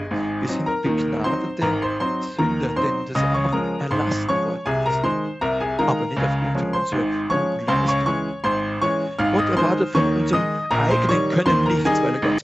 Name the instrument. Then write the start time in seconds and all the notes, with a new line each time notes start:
grand piano
Already playing: G#4 D#5 G#5
0.11 G#1 G#2
0.49 F#3 C4 D#4
0.66 A#4 A#5
0.86 D#2 D#3
1.24 F#3 C4 D#4 C5 C6
1.62 G#1 G#2 A#4 A#5
1.82 C5 C6
2.00 F#3 C4 D#4 C5 C6
2.39 D#2 D#3 A#4 A#5
2.76 F#3 C4 D#4 C5 C6
3.15 C#2 C#3 D#5 D#6
3.34 C#5 C#6
3.53 F3 G#3 C#4 A#4 A#5
3.91 G#1 G#2 C5 C6
4.29 F3 G#3 C#4 C#5 C#6
4.66 C2 C3 G#4 G#5
4.86 A#4 A#5
5.04 D#3 G#3 D#4 C5 C6
5.41 C2 C3 A#4 A#5
5.61 G#4 G#5
5.79 D#3 G#3 D#4 A#4 F5 A#5
6.17 C#2 C#3
6.54 F3 G#3 C#4
6.73 C5 C6
6.92 G#1 G#2
7.30 F3 G#3 C#4 C#5 C#6
7.68 C#2 C#3 C5 C6
7.88 C#5 C#6
8.06 E3 G#3 C#4 C#5 C#6
8.44 G#1 G#2 C5 C6
8.82 E3 G#3 C#4 C#5 C#6
9.19 G#1 G#2 F5 F6
9.38 D#5 D#6
9.57 D#3 G#3 D#4 C5 C6
9.95 D#2 D#3 C#5 C#6
10.33 D#3 G#3 D#4 D#5 D#6
10.71 A#1 A#2 A#4 A#5
10.91 C5 C6
11.09 D#3 G3 D#4 C#5 C#6
11.46 D#2 D#3 C5 C6
11.66 A#4 A#5
11.85 D#3 G3 D#4 G#4 D#5 G#5
12.22 G#1 G#2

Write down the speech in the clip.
Wir sind begnadete Sünder, denen das einfach erlassen worden ist. Aber nicht aufgrund von unserer guten Leistung. Gott erwartet von unserem eigenen Können nichts, weil er ganz